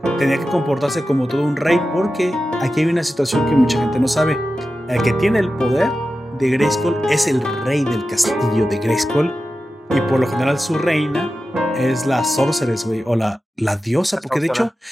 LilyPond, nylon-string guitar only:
\new Staff \with { instrumentName = "Nylon-string guitar" } { \time 4/4 \key des \lydian \tempo 4 = 73 f'8 aes'8 g'8 f'8 ees'8. ees'16 f'8. r16 | ees'8 aes'8 g'8 f'8 g'8. g'16 bes'8. r16 | ees'8 aes'8 g'8 f'8 ees'8. ees'16 f'8. r16 | f'8 aes'8 g'8 f'8 ees'8. ees'16 f'8. r16 | }